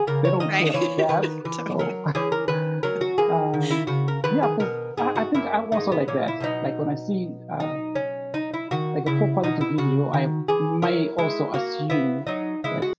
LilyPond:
<<
  \new Staff \with { instrumentName = "Lute" } { \time 6/8 \key b \major \tempo 4. = 56 ais'16 cis''16 dis''8 cis''8 b'4 ais'8 | gis'16 ais'16 b'8 ais'16 fis'16 gis'8. e'16 fis'16 ais'16 | b'16 gis'16 ais'8 gis'16 fis'16 e'8 dis'16 b16 cis'16 e'16 | dis'4. dis'8 cis'8 dis'16 e'16 |
fis'8 e'8 dis'16 e'16 fis'4 gis'8 | ais'8 e'8 fis'8 e'8 dis'8 e'16 fis'16 | }
  \new Staff \with { instrumentName = "Lute" } { \clef bass \time 6/8 \key b \major << { ais4. b4. | cis'4. ais4. | b4. ais4. | r2. |
r2. | e'4. r4. | } \\ { cis8 dis8 e8 dis8 e8 fis8 | e8 dis8 fis8 e8 dis8 cis8 | dis8 b,8 gis,8 fis,8 gis,8 ais,8 | <b, fis b>2. |
dis8 cis8 b,8 cis8 dis8 e8 | fis8 gis8 ais8 b8 fis8 gis8 | } >> }
>>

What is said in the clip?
they don't right. care about that. totally. So, um, yeah, because I, I, think I'm also like that. Like when I see uh, like a poor quality video, I may also assume that